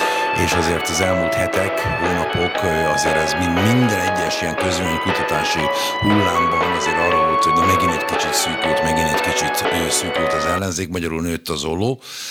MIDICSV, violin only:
0, 0, Header, 1, 2, 480
1, 0, Start_track
1, 0, Tempo, 507185
1, 974, Time_signature, 3, 2, 24, 8
1, 10017, End_track
2, 0, Start_track
2, 0, Title_t, "Violin"
2, 0, Program_c, 0, 40
2, 0, Note_on_c, 0, 81, 83
2, 492, Note_on_c, 0, 80, 67
2, 506, Note_off_c, 0, 81, 0
2, 726, Note_off_c, 0, 80, 0
2, 732, Note_on_c, 0, 78, 66
2, 968, Note_on_c, 0, 76, 72
2, 982, Note_off_c, 0, 78, 0
2, 1451, Note_off_c, 0, 76, 0
2, 1456, Note_on_c, 0, 76, 61
2, 1692, Note_on_c, 0, 81, 67
2, 1706, Note_off_c, 0, 76, 0
2, 1937, Note_on_c, 0, 80, 61
2, 1951, Note_off_c, 0, 81, 0
2, 2176, Note_on_c, 0, 78, 72
2, 2190, Note_off_c, 0, 80, 0
2, 2415, Note_off_c, 0, 78, 0
2, 2420, Note_on_c, 0, 80, 79
2, 3378, Note_on_c, 0, 78, 63
2, 3392, Note_off_c, 0, 80, 0
2, 3613, Note_on_c, 0, 80, 69
2, 3627, Note_off_c, 0, 78, 0
2, 4333, Note_off_c, 0, 80, 0
2, 4575, Note_on_c, 0, 83, 65
2, 4822, Note_on_c, 0, 81, 68
2, 4836, Note_off_c, 0, 83, 0
2, 5054, Note_on_c, 0, 80, 76
2, 5068, Note_off_c, 0, 81, 0
2, 5286, Note_off_c, 0, 80, 0
2, 5292, Note_on_c, 0, 83, 77
2, 6011, Note_on_c, 0, 85, 68
2, 6025, Note_off_c, 0, 83, 0
2, 6257, Note_on_c, 0, 83, 70
2, 6272, Note_off_c, 0, 85, 0
2, 6494, Note_on_c, 0, 81, 81
2, 6508, Note_off_c, 0, 83, 0
2, 6721, Note_off_c, 0, 81, 0
2, 6727, Note_on_c, 0, 85, 80
2, 7458, Note_on_c, 0, 81, 71
2, 7472, Note_off_c, 0, 85, 0
2, 7710, Note_on_c, 0, 80, 73
2, 7724, Note_off_c, 0, 81, 0
2, 7950, Note_on_c, 0, 78, 78
2, 7964, Note_off_c, 0, 80, 0
2, 8186, Note_on_c, 0, 81, 94
2, 8200, Note_off_c, 0, 78, 0
2, 8897, Note_off_c, 0, 81, 0
2, 8903, Note_on_c, 0, 80, 66
2, 9137, Note_on_c, 0, 78, 61
2, 9151, Note_off_c, 0, 80, 0
2, 9615, Note_on_c, 0, 75, 74
2, 9630, Note_off_c, 0, 78, 0
2, 10017, Note_off_c, 0, 75, 0
2, 10017, End_track
0, 0, End_of_file